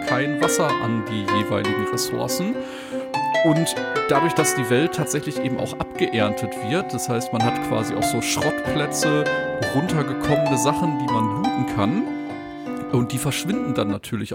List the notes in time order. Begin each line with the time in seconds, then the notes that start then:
Already playing: D4
0.07 D2 D4 D5
0.43 C4 A#4
0.69 D3 F4
1.07 D4
1.28 A2 C4 F4
1.64 D4 F#4
1.93 D3
2.28 C4
2.53 D2 C4
2.92 C4
3.14 D3 A5
3.34 E5
3.52 F#4
3.56 D5
3.75 A2 C4 B4
3.96 A4
4.13 E4 F#4
4.37 D3 F#4
4.76 C4
4.97 D2 C4
5.36 C4
5.58 D3
5.95 F#4
6.18 A2 C4
6.56 F#4
6.80 D3
7.18 C4
7.40 G2 D3 B3 D4 G5
7.45 F4
7.79 D4
8.02 D3 F5
8.40 F4 D5
8.64 D2 D3 A3 C4 F#4
9.02 C4 C5
9.26 E2 C5
9.62 F#2 D5
9.86 G2 D3 B3 D4 F4
10.24 B3 E5
10.46 G2 A5
10.85 D4
11.08 G2 B3 B5
11.44 D4 G5
11.69 G2 F4
12.06 D4
12.29 G2 F4
12.66 B3
12.89 G2
13.28 D4
13.52 G2 B3
13.89 D4